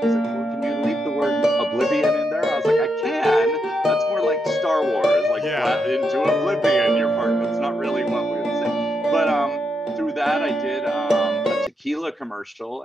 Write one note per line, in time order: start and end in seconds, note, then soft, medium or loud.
0.00 0.19 A#2 medium
0.00 3.03 A#3 soft
0.00 0.61 D4 soft
0.24 0.80 A#2 medium
0.62 0.83 D4 soft
0.83 1.39 A#2 medium
0.83 1.21 D4 soft
1.22 2.04 D4 soft
1.43 1.99 A#2 medium
1.43 1.60 D5 medium
1.81 2.03 C#5 loud
2.03 2.59 D#3 medium
2.03 3.01 D#5 medium
2.43 2.56 C#5 loud
2.65 3.20 D#3 medium
2.65 3.24 A#4 medium
3.03 3.62 G4 soft
3.24 3.79 D#3 medium
3.24 3.36 A4 medium
3.36 4.22 A#4 medium
3.63 4.43 G4 medium
3.84 4.40 D#3 medium
3.84 5.03 D#5 loud
4.23 4.46 A#4 soft
4.45 5.00 D#3 medium
4.45 5.05 C#5 medium
4.82 6.02 G4 soft
5.04 5.60 D#3 medium
5.04 5.18 D5 loud
5.18 6.24 D#5 loud
5.43 5.65 A#4 soft
5.65 6.21 D#3 medium
5.65 6.25 C#5 loud
6.03 6.83 G4 soft
6.24 6.62 D3 medium
6.24 6.63 D#5 medium
6.62 6.85 C3 medium
6.62 8.65 D5 loud
6.86 7.41 A#2 medium
6.86 11.67 F3 soft
6.86 7.22 A#3 soft
6.86 7.84 D4 soft
7.22 9.63 A#3 soft
7.44 8.00 A#2 medium
7.84 8.07 D4 soft
8.07 8.62 A#2 medium
8.07 8.43 D4 medium
8.45 9.03 D4 soft
8.65 9.21 A#2 medium
8.65 9.23 D5 soft
9.04 10.24 D4 soft
9.27 9.82 A#2 medium
9.87 10.42 A#2 medium
10.26 10.85 D4 soft
10.48 11.03 A#2 medium
10.86 11.67 D4 soft
11.10 11.44 A2 medium
11.10 11.45 D5 loud
11.45 11.67 G2 medium
11.45 11.67 C#5 loud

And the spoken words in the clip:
He's like, well, can you leave the word oblivion in there? I was like, I can. That's more like Star Wars, like Yeah. into oblivion, your park. That's not really what we would say. But um, through that, I did um, a tequila commercial.